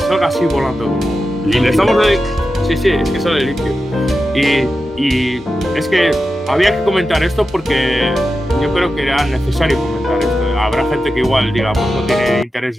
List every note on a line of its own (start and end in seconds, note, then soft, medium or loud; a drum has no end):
0.00 0.48 F2 medium
0.00 0.34 D4 medium
0.00 0.34 F4 medium
0.00 0.35 D5 medium
0.33 1.32 D4 medium
0.33 0.84 F4 medium
0.33 1.32 A#4 medium
0.33 ride soft
0.50 1.00 D2 medium
0.50 kick soft
0.50 ride medium
0.85 1.49 D3 medium
0.85 1.49 G3 medium
0.85 1.49 A#3 medium
0.85 1.50 F4 medium
1.01 1.51 A#1 medium
1.01 kick soft
1.01 hi-hat pedal medium
1.01 ride medium
1.52 2.02 G1 medium
1.52 2.52 D#4 medium
1.52 1.85 B4 medium
1.52 kick soft
1.52 ride medium
1.56 1.87 F4 medium
1.88 2.57 F4 medium
1.88 2.86 A#4 medium
1.88 2.40 C#5 loud
2.03 2.53 F1 medium
2.03 kick soft
2.03 hi-hat pedal medium
2.03 ride medium
2.37 2.54 B4 medium
2.37 kick medium
2.37 ride soft
2.54 3.04 G1 medium
2.54 2.89 D#4 medium
2.54 2.89 F4 medium
2.54 2.63 B4 medium
2.54 kick soft
2.54 ride medium
2.90 3.54 D#3 medium
2.90 3.54 G3 medium
2.90 3.55 A#3 soft
2.90 3.55 B3 soft
2.90 3.54 D#4 medium
2.90 3.54 F4 medium
2.90 3.37 G4 medium
3.06 3.55 A#1 medium
3.06 kick soft
3.06 hi-hat pedal medium
3.06 ride medium
3.40 ride soft
3.57 4.06 C2 medium
3.57 3.91 D#4 medium
3.57 4.45 G4 medium
3.57 3.66 A#4 medium
3.57 kick soft
3.57 ride medium
3.92 4.07 C3 medium
3.92 4.07 G3 medium
3.92 4.07 A#3 medium
3.92 4.07 D#4 medium
3.92 4.10 C5 medium
4.08 4.58 D2 medium
4.08 4.41 D5 medium
4.08 kick soft
4.08 hi-hat pedal medium
4.08 ride medium
4.42 5.42 A#4 medium
4.42 snare medium
4.42 ride medium
4.47 5.42 D#4 medium
4.47 5.43 G4 medium
4.60 4.91 D#2 medium
4.94 muted upright bass stroke soft
5.10 5.60 G2 medium
5.10 kick soft
5.10 hi-hat pedal medium
5.10 ride medium
5.46 5.60 D#3 medium
5.46 5.60 F#3 medium
5.46 5.61 A3 medium
5.46 5.61 F4 medium
5.61 6.11 F2 medium
5.61 5.98 C5 medium
5.61 kick soft
5.61 ride medium
5.66 6.62 D#4 medium
5.66 5.97 A4 medium
5.97 6.95 F#4 medium
5.97 6.64 A4 medium
5.97 6.49 D5 medium
6.12 6.62 F#2 medium
6.12 kick soft
6.12 hi-hat pedal medium
6.12 ride medium
6.46 6.63 D#5 medium
6.46 ride soft
6.63 7.13 D2 medium
6.63 7.63 A4 medium
6.63 7.63 C5 medium
6.63 7.46 F5 medium
6.63 kick soft
6.63 ride soft
7.15 7.46 C2 medium
7.15 kick soft
7.15 hi-hat pedal medium
7.15 ride medium
7.48 muted upright bass stroke soft
7.48 ride soft
7.65 8.15 A#1 medium
7.65 8.51 D4 medium
7.65 8.51 G4 medium
7.65 7.98 A#4 medium
7.65 kick soft
7.65 ride medium
8.00 8.16 D3 medium
8.00 8.15 G3 medium
8.00 8.16 A#3 medium
8.00 8.16 F4 medium
8.00 8.17 C5 medium
8.15 8.66 A1 medium
8.15 8.23 D5 medium
8.15 kick soft
8.15 hi-hat pedal medium
8.15 ride medium
8.50 9.50 D4 medium
8.50 9.50 G4 medium
8.50 9.48 A#4 medium
8.50 kick medium
8.50 ride medium
8.68 9.17 A#1 medium
9.18 9.68 C2 medium
9.18 kick soft
9.18 hi-hat pedal medium
9.18 ride medium
9.52 9.69 D#3 medium
9.52 9.69 A#3 soft
9.52 9.69 B3 medium
9.52 9.69 F4 medium
9.52 ride soft
9.70 10.19 C#2 medium
9.70 10.05 D#4 medium
9.70 10.05 F4 medium
9.70 10.05 A#4 medium
9.70 kick soft
9.70 ride medium
10.04 10.73 D#4 medium
10.04 10.21 F4 medium
10.04 10.52 B4 loud
10.21 10.70 B1 medium
10.21 10.52 D#3 medium
10.21 10.52 A#3 medium
10.21 10.52 B3 medium
10.21 10.52 F4 medium
10.21 kick soft
10.21 hi-hat pedal medium
10.21 ride medium
10.72 11.22 A#1 medium
10.72 11.71 D#4 medium
10.72 11.72 F4 medium
10.72 11.53 A#4 medium
10.72 kick soft
10.72 ride medium
11.23 11.73 G#1 medium
11.23 hi-hat pedal medium
11.23 high tom soft
11.41 high tom medium
11.58 11.64 C#5 medium
11.58 high tom medium
11.74 12.24 C#2 medium
11.74 12.05 F3 medium
11.74 12.05 G#3 medium
11.74 12.06 A#3 medium
11.74 12.06 F#4 medium
11.74 12.10 G#4 medium
11.74 12.10 A#4 medium
11.74 11.84 F5 medium
11.74 kick medium
11.74 crash medium
12.09 12.43 G#4 medium
12.09 12.43 A#4 medium
12.09 12.43 D#5 loud
12.09 snare medium
12.09 ride medium
12.25 12.43 G#2 medium
12.25 12.43 F3 medium
12.25 12.43 G#3 medium
12.25 12.43 A#3 medium
12.25 12.43 F4 medium
12.25 hi-hat pedal medium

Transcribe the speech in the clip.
salga así volando como... Limpio. estamos Sí, sí, es que sale limpio. Y, y es que había que comentar esto porque yo creo que era necesario comentar esto. Habrá gente que igual diga, pues no tiene interés